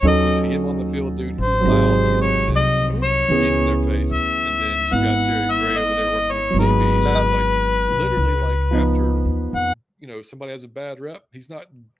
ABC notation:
X:1
M:4/4
L:1/8
Q:"Swing" 1/4=74
K:C#m
V:1 name="Harmonica"
d z2 ^B2 c d c- | c z e2 f e d c | B6 z f |]
V:2 name="Grand piano"
[F,CDA]4 [^B,,F,DG]4 | [E,B,CG]4 [B,E]4 | [F,B,DG]4 z [^E,B,DB]3 |]
V:3 name="Upright bass" clef=bass
D,,3 A,,, G,,,2 ^B,,,2 | C,,2 =D,,2 G,,,4 | G,,,3 ^B,,, C,,2- (3C,, D,, ^E,, |]